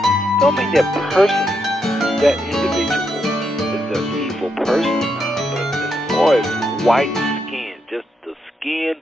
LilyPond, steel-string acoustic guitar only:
\new Staff \with { instrumentName = "Steel-string acoustic guitar" } { \time 4/4 \key d \major \tempo 4 = 169 << { r4 <d g b g'>8 <b g'>8 r4 <d g b g'>4 | r4 <e a cis' e'>8 <cis' e'>8 r4 <e a cis' e'>8 <cis' e'>8 | r4 <d a d' fis'>4 r4 <d a d' fis'>8 <d' fis'>8 | r4 <e a cis' e'>8 <cis' e'>8 r2 |
r4 <d a d' fis'>4 r4 <d a d' fis'>8 <d' fis'>8 | <d a d' fis'>8 r2. r8 | } \\ { g,2 d2 | a,2 e,2 | d2 a,2 | a,2 b,4 cis4 |
d2 a,2 | r1 | } >> }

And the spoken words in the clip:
Don't mean that person, that individual is an evil person or not, but as far as white skin, just the skin